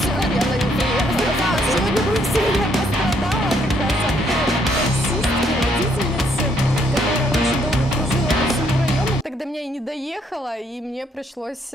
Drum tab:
CC |--------|--------|--------|x-------|
RD |xxxxxxxx|xxxxxxxx|xxxxxx--|-xxxxxxx|
SD |--o---o-|--o---o-|--o---oo|----o---|
BD |oo-ooo--|oo-ooo--|oo-ooo--|o--o-o--|

CC |--------|--------|
RD |xxxxxxxx|xxxxxxxx|
SD |----o---|----o---|
BD |o-----o-|o--o----|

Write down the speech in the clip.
сегодня она не приехала. за Да, сегодня просто я пострадала как раз от таксистки, водительницы, которая очень долго кружила по всему району, тогда меня и не доехала, и мне пришлось...